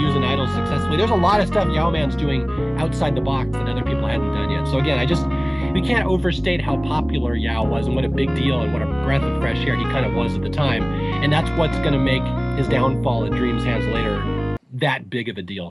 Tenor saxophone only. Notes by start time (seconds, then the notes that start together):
Already playing: F#4
0.39 G#4
1.02 F#4
1.33 F4
1.51 D#4
1.83 C#4
1.96 A#3
2.48 G#3
2.59 A3
3.53 B3
3.86 C#4
4.17 D#4
4.79 F4
5.12 D#4
5.30 D#4
8.28 F4
8.47 F#4
8.59 F4
8.78 C#4
8.91 B3
9.10 C#4
9.21 D#4
9.41 F4
9.71 F#4
9.84 G#4
10.03 A#4
10.80 G#4
10.99 A#4
11.12 F#4
11.43 F4
11.93 D#4
12.37 F4
13.32 G#4
13.75 B4
13.95 G#4
14.16 F#4
14.38 F4